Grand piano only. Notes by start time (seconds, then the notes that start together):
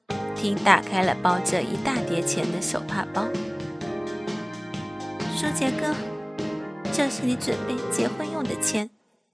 0.10 G#2 G#4 A#4 C5 G5
1.28 G#4 A#4 C5 G5
1.95 C#3 F4 C5 C#5 D#5
3.14 F4 C5 C#5 D#5
3.81 F4 G4 G#4 D5
3.87 D#5
4.99 C5 G5
5.21 F5 A#5
5.46 D#5 G#5
5.66 D#3 D#4 G#4 C5
5.72 D#5
5.92 D#3 D#4 G#4 C5
5.98 D#5
6.38 D#3 D#4 G#4 C5
6.44 D#5
6.85 F4 G4 C#5 F5
7.52 G#2 G4 G#4 A#4 C5
7.77 G4 G#4 A#4 B4
7.83 C5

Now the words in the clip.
婷打开了包着一大叠钱的手帕包。书杰哥，这是你准备结婚用的钱，